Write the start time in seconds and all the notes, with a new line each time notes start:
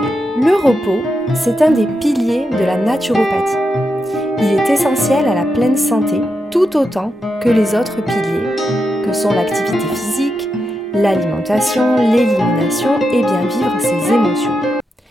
0.03 F2 A4
0.42 G#4
0.66 A3 F4
1.04 D#4
1.27 C3 E4
1.67 A#3
1.89 G3
2.28 A#4
2.51 F2 F3 C4 D#4 A4
3.14 F3 G4
3.52 D#4
3.74 C3
4.13 D#4
4.37 F3 A4
4.58 G4
4.76 C4 F4
4.98 A#2 F3 G#3 D4
5.61 F3
6.01 G#3
6.23 F2
6.84 F3
7.22 G#3
7.46 F2 F3 A3 D#4 A4
7.85 A4
8.06 F3 G4
8.45 C4
8.57 D#4
8.67 C3 A3
9.07 D#4
9.30 F3 A4
9.51 G4
9.68 A3
9.73 F4
9.91 F2 F4
10.53 A3
10.93 D#4
11.14 F2 C4
11.53 C4
11.57 G#4
11.66 D#4
11.77 A3 D#4
11.97 G#4
12.17 C4 C5
12.39 A#2 A#3 D4 G#4
12.61 F4
12.78 D4 G#4
13.01 A#3 C5
13.23 G#4
13.40 D4 F4
13.61 F2 G#4
13.84 C5
14.02 D4 G#4
14.23 A#3 F4
14.44 G#4
14.61 D4 C5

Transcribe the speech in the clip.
Le repos, c'est un des piliers de la naturopathie. Il est essentiel à la pleine santé tout autant que les autres piliers que sont l'activité physique, l'alimentation, l'élimination et bien vivre ses émotions.